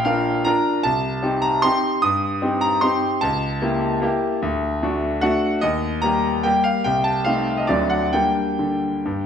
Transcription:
Already playing: A#1 F5 G5
0.05 D4 F4 A#4 F5
0.45 D4 F4 A#4 A#5
0.83 C2 A5
1.23 C4 D#4 G4
1.42 A#5
1.62 C4 D#4 G4 C6
2.02 G2 D#6
2.42 C4 D#4 G4
2.61 A#5
2.81 C4 D#4 G4 C6
3.21 C#2 A5
3.62 A#3 E4 G4
4.02 A#3 E4 G4
4.42 D2
4.83 A3 D4 F#4
5.21 A3 D4 F#4 F#5
5.61 D#2 D#5
6.02 G3 A#3 G4 A#5
6.43 G3 A#3 G4 G5
6.64 F5
6.84 C2 G5
7.04 A5
7.24 A3 C4 D#4 F5
7.57 D#5
7.67 D2 F#3 C4 D4 D5
7.90 F#5
8.13 G3 A#3 D4 G5
8.59 D3
9.05 G2

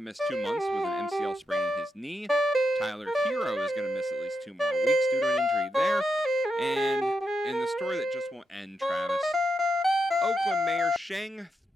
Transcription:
0.20 D5
0.32 C5
0.46 A#4
0.58 G4
0.84 F4
1.11 G4
1.51 D5
2.29 D5
2.54 C5
3.06 A#4
3.15 D5
3.30 C5
3.56 D5
3.68 C5
4.60 D5
4.71 C5
4.86 C5
5.22 D5
5.38 F5
5.75 C#5
6.01 D#5
6.25 C5
6.45 G#4
6.51 A#4
6.76 G#4
7.01 G4
7.21 G4
7.26 G#4
7.52 A#4
7.78 C5
8.82 C#5
9.08 C#5
9.23 D#5
9.34 F5
9.59 F5
9.84 G5
10.10 F5
10.37 G5
10.51 F5
10.78 F5

